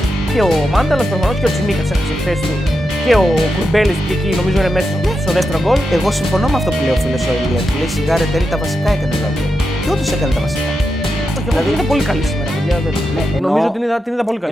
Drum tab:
HH |x-x-x-x-x-x-x-x-|x-x-x-x-x-x-x-x-|x-x-x-x-x-x-x-x-|x-x-x-x-x-x-----|
SD |---oo-------oo--|----o-------oo--|----o-------o---|---oo-------o--o|
T2 |----------------|----------------|----------------|--------------o-|
BD |o-----o---o-----|o-----o---o-----|o-----o---o-----|o-----o---o-----|

HH |x-x-x-x-x-x-x-x-|x-x-x-x-x-x-x-x-|x-x-x-x-x-x-x-x-|
SD |---oo-------o---|---oo-------o---|---oo-------o---|
T2 |----------------|----------------|----------------|
BD |o-----o---o-----|o-----o---o-----|o-----o---o-----|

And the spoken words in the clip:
Και ο Μάνταλος προφανώς και ο Τσιμίκας έχασε τη θέση του. Και ο Κουρμπέλης βγήκε εκεί, νομίζω είναι μέσα Ναι. στο δεύτερο γκολ. Εγώ συμφωνώ με αυτό που λέει ο φίλος ο Ηλίας που λέει σιγάρε τέλει τα βασικά έκανε η Ολλανδία. Και όντως έκανε τα βασικά. Όχι, εγώ Δηλαδή- την είδα πολύ καλή σήμερα, παιδιά. Δεν... Ναι, Νομίζω ενώ- την είδα, την είδα πολύ καλή.